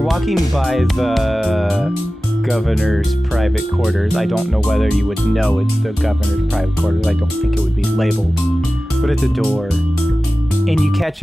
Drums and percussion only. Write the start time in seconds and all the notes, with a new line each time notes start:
0.10 kick, closed hi-hat
0.37 snare, closed hi-hat
0.64 closed hi-hat
0.90 kick, closed hi-hat
1.17 kick, closed hi-hat
1.43 closed hi-hat
1.70 closed hi-hat
1.96 closed hi-hat
2.24 closed hi-hat
2.50 closed hi-hat
2.77 closed hi-hat
3.04 closed hi-hat
3.31 closed hi-hat
3.58 closed hi-hat
3.84 closed hi-hat
4.11 closed hi-hat
4.37 closed hi-hat
4.63 closed hi-hat
4.91 closed hi-hat
5.16 closed hi-hat
5.43 closed hi-hat
5.69 closed hi-hat
5.96 closed hi-hat
6.23 closed hi-hat
6.50 closed hi-hat
6.77 closed hi-hat
7.03 closed hi-hat
7.30 closed hi-hat
7.57 closed hi-hat
7.84 closed hi-hat
8.11 closed hi-hat
8.37 closed hi-hat
8.65 closed hi-hat
8.90 closed hi-hat
9.18 closed hi-hat
9.44 closed hi-hat
9.71 closed hi-hat
9.97 closed hi-hat
10.24 closed hi-hat
10.51 closed hi-hat
10.78 closed hi-hat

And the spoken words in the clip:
walking by the governor's private quarters. I don't know whether you would know it's the governor's private quarters. I don't think it would be labeled, but it's a door, and you catch